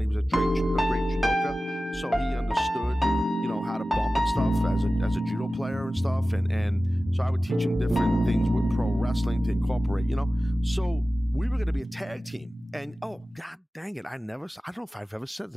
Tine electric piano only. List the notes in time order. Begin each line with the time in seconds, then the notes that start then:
Already playing: C3 C4 D4 E4 A4 A#4
0.32 F3 C4 D4 D#4 G4
0.37 A4
3.02 F3 A3 C4 D4 D#4 G4
4.35 A#2 F3 C4 D4
4.40 A3
7.50 A#2 F3 C4 D4 A4
7.91 A#2 F3
7.96 C4 D4
8.00 A3